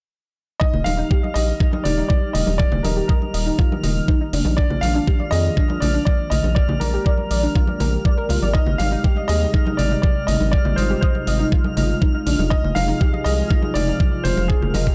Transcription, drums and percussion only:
0.61 kick loud
0.74 low conga medium
0.86 open hi-hat loud
0.86 high conga medium
1.11 kick loud
1.24 high conga medium
1.36 open hi-hat medium
1.60 kick loud
1.73 high conga medium
1.85 open hi-hat medium
1.85 low conga medium
2.10 kick loud
2.10 high conga medium
2.35 open hi-hat loud
2.35 low conga medium
2.47 high conga medium
2.60 kick loud
2.72 low conga medium
2.85 open hi-hat loud
2.85 high conga loud
3.09 kick loud
3.22 high conga medium
3.34 open hi-hat loud
3.59 kick loud
3.72 high conga medium
3.83 open hi-hat loud
3.83 low conga medium
4.08 kick loud
4.08 high conga medium
4.33 open hi-hat loud
4.33 low conga medium
4.45 high conga medium
4.58 kick loud
4.70 low conga medium
4.83 open hi-hat loud
4.83 high conga medium
5.07 kick loud
5.20 high conga medium
5.32 open hi-hat loud
5.57 kick loud
5.70 high conga medium
5.82 open hi-hat loud
5.82 low conga medium
6.07 kick loud
6.07 high conga medium
6.32 open hi-hat loud
6.32 low conga medium
6.44 high conga medium
6.56 kick loud
6.69 low conga loud
6.81 open hi-hat loud
6.81 high conga medium
7.06 kick loud
7.17 high conga medium
7.31 open hi-hat loud
7.55 kick loud
7.67 high conga medium
7.80 open hi-hat loud
7.80 low conga medium
8.05 kick loud
8.05 high conga medium
8.29 open hi-hat loud
8.29 low conga medium
8.42 high conga medium
8.55 kick loud
8.66 low conga medium
8.80 open hi-hat loud
8.80 high conga medium
9.04 kick loud
9.16 high conga medium
9.29 open hi-hat loud
9.54 kick loud
9.67 high conga medium
9.78 open hi-hat medium
9.78 low conga medium
10.03 kick loud
10.03 high conga medium
10.28 open hi-hat loud
10.28 low conga medium
10.40 high conga medium
10.53 kick loud
10.65 low conga medium
10.77 open hi-hat medium
10.77 high conga medium
11.03 kick loud
11.15 high conga medium
11.27 open hi-hat medium
11.52 kick loud
11.64 high conga medium
11.77 open hi-hat medium
11.77 low conga medium
12.02 kick loud
12.02 high conga medium
12.26 open hi-hat loud
12.26 low conga medium
12.39 high conga medium
12.51 kick loud
12.64 low conga medium
12.76 open hi-hat loud
12.76 high conga medium
13.01 kick loud
13.14 high conga medium
13.26 open hi-hat medium
13.50 kick loud
13.62 high conga medium
13.75 open hi-hat medium
13.75 low conga medium
14.00 kick loud
14.00 high conga medium
14.25 open hi-hat medium
14.25 low conga medium
14.37 high conga medium
14.50 kick loud
14.62 low conga medium
14.74 open hi-hat medium
14.74 high conga medium
14.87 kick medium

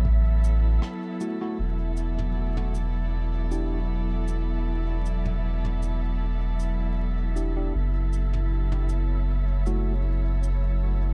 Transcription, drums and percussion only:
0.05 kick medium
0.44 cabasa medium
0.82 cross-stick medium
1.21 cabasa medium
1.97 cabasa medium
2.19 mid tom medium
2.57 mid tom medium
2.75 cabasa medium
3.52 cabasa medium
4.28 cabasa medium
5.06 cabasa medium
5.25 mid tom medium
5.65 mid tom medium
5.83 cabasa medium
6.60 cabasa medium
7.37 cabasa medium
8.13 cabasa medium
8.33 mid tom medium
8.72 mid tom medium
8.89 cabasa medium
9.66 cabasa medium
10.43 cabasa medium

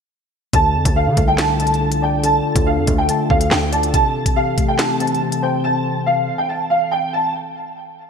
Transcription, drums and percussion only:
0.53 kick loud
0.53 closed hi-hat medium
0.85 kick loud
0.85 closed hi-hat medium
1.17 kick medium
1.17 closed hi-hat medium
1.38 snare loud
1.38 clap loud
1.38 closed hi-hat loud
1.60 closed hi-hat medium
1.67 closed hi-hat medium
1.74 closed hi-hat soft
1.92 closed hi-hat medium
2.24 closed hi-hat medium
2.56 kick loud
2.56 closed hi-hat medium
2.87 kick medium
2.87 closed hi-hat medium
3.09 closed hi-hat medium
3.30 kick medium
3.41 closed hi-hat medium
3.51 snare loud
3.51 clap medium
3.73 closed hi-hat medium
3.83 closed hi-hat medium
3.94 kick loud
3.94 closed hi-hat medium
4.26 kick loud
4.26 closed hi-hat medium
4.58 kick medium
4.58 closed hi-hat medium
4.79 snare loud
4.79 clap loud
4.79 closed hi-hat loud
5.00 closed hi-hat medium
5.07 closed hi-hat medium
5.15 closed hi-hat soft
5.32 closed hi-hat medium

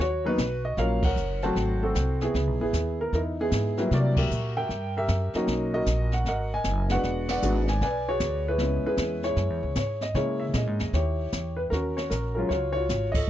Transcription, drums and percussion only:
0.00 brush sweep soft
0.00 snare soft
0.38 kick soft
0.38 snare medium
0.38 hi-hat pedal medium
0.77 brush sweep soft
0.77 kick soft
0.77 snare soft
1.03 kick medium
1.03 crash medium
1.17 hi-hat pedal medium
1.42 snare soft
1.56 brush sweep soft
1.56 kick soft
1.56 snare soft
1.95 kick soft
1.95 snare medium
1.95 hi-hat pedal medium
2.21 snare soft
2.34 brush sweep soft
2.34 kick soft
2.34 snare soft
2.73 kick soft
2.73 snare medium
2.73 hi-hat pedal medium
3.13 brush sweep soft
3.13 kick soft
3.13 snare soft
3.51 kick soft
3.51 snare medium
3.51 hi-hat pedal medium
3.77 snare soft
3.91 brush sweep medium
3.91 kick soft
3.91 snare soft
4.17 kick medium
4.17 crash medium
4.31 hi-hat pedal medium
4.70 brush sweep soft
4.70 kick soft
4.70 snare soft
5.08 kick soft
5.08 snare medium
5.08 hi-hat pedal medium
5.33 snare soft
5.47 brush sweep soft
5.47 kick soft
5.47 snare soft
5.86 kick soft
5.86 snare medium
5.86 hi-hat pedal medium
6.12 snare soft
6.25 brush sweep soft
6.25 kick soft
6.25 snare soft
6.64 kick soft
6.64 snare medium
6.64 hi-hat pedal medium
6.89 snare medium
7.03 brush sweep medium
7.03 kick soft
7.03 snare soft
7.28 snare medium
7.28 ride medium
7.42 hi-hat pedal medium
7.68 snare soft
7.81 brush sweep medium
7.81 kick soft
7.81 snare soft
8.20 kick soft
8.20 snare medium
8.20 hi-hat pedal medium
8.59 brush sweep medium
8.59 kick soft
8.59 snare soft
8.97 kick soft
8.97 snare medium
8.97 hi-hat pedal medium
9.23 snare soft
9.36 brush sweep soft
9.36 kick soft
9.36 snare soft
9.75 kick soft
9.75 snare medium
9.75 hi-hat pedal soft
10.01 snare soft
10.15 brush sweep soft
10.15 kick soft
10.15 snare soft
10.53 kick soft
10.53 snare medium
10.53 hi-hat pedal medium
10.79 snare soft
10.93 brush sweep soft
10.93 kick soft
10.93 snare soft
11.32 kick soft
11.32 snare medium
11.32 hi-hat pedal medium
11.72 brush sweep soft
11.72 kick soft
11.72 snare soft
11.97 snare soft
12.11 kick soft
12.11 snare medium
12.11 hi-hat pedal medium
12.50 brush sweep soft
12.50 kick soft
12.50 snare soft
12.89 kick soft
12.89 snare medium
12.89 hi-hat pedal medium
13.14 kick medium
13.14 ride medium

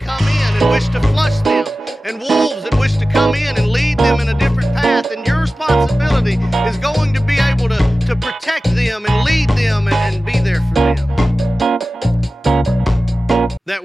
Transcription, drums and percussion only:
0.18 crash loud
0.18 vibraslap medium
0.39 closed hi-hat soft
0.60 closed hi-hat medium
0.60 cowbell medium
0.81 closed hi-hat soft
1.03 kick loud
1.03 cross-stick loud
1.03 closed hi-hat medium
1.24 closed hi-hat soft
1.24 cowbell medium
1.45 closed hi-hat medium
1.66 closed hi-hat medium
1.66 cowbell medium
1.87 closed hi-hat loud
2.09 closed hi-hat soft
2.30 closed hi-hat medium
2.51 closed hi-hat soft
2.51 cowbell medium
2.72 kick loud
2.72 cross-stick loud
2.72 closed hi-hat medium
2.94 closed hi-hat soft
3.14 cross-stick medium
3.14 closed hi-hat medium
3.14 cowbell medium
3.36 closed hi-hat soft
3.57 closed hi-hat loud
3.78 closed hi-hat soft
3.99 closed hi-hat medium
3.99 cowbell medium
4.20 closed hi-hat medium
4.41 kick loud
4.41 cross-stick loud
4.41 closed hi-hat medium
4.62 closed hi-hat soft
4.62 cowbell medium
4.83 closed hi-hat medium
5.04 closed hi-hat medium
5.04 cowbell medium
5.25 closed hi-hat loud
5.47 closed hi-hat soft
5.68 closed hi-hat medium
5.89 closed hi-hat soft
5.89 cowbell medium
6.10 kick loud
6.10 cross-stick loud
6.10 closed hi-hat medium
6.31 closed hi-hat soft
6.52 closed hi-hat medium
6.52 cowbell medium
6.73 closed hi-hat soft
6.94 closed hi-hat loud
7.16 closed hi-hat soft
7.37 closed hi-hat medium
7.37 cowbell medium
7.58 closed hi-hat soft
7.79 kick loud
7.79 cross-stick loud
7.79 closed hi-hat medium
8.01 closed hi-hat soft
8.01 cowbell medium
8.22 closed hi-hat medium
8.43 closed hi-hat medium
8.43 cowbell medium
8.64 closed hi-hat medium
8.86 closed hi-hat soft
9.07 closed hi-hat medium
9.28 closed hi-hat soft
9.28 cowbell medium
9.49 kick loud
9.49 cross-stick loud
9.49 closed hi-hat medium
9.70 closed hi-hat soft
9.91 cross-stick medium
9.91 open hi-hat medium
9.91 cowbell medium
10.12 closed hi-hat medium
10.34 closed hi-hat loud
10.55 closed hi-hat soft
10.76 closed hi-hat medium
10.76 cowbell medium
10.97 closed hi-hat soft
11.18 kick loud
11.18 cross-stick loud
11.18 closed hi-hat medium
11.39 closed hi-hat soft
11.39 cowbell medium
11.60 closed hi-hat medium
11.81 closed hi-hat medium
11.81 cowbell medium
12.02 closed hi-hat loud
12.23 closed hi-hat soft
12.44 closed hi-hat medium
12.65 closed hi-hat soft
12.65 cowbell medium
12.86 kick loud
12.86 cross-stick loud
12.86 closed hi-hat medium
13.08 closed hi-hat soft
13.29 cross-stick medium
13.29 closed hi-hat medium
13.29 cowbell medium
13.50 closed hi-hat soft

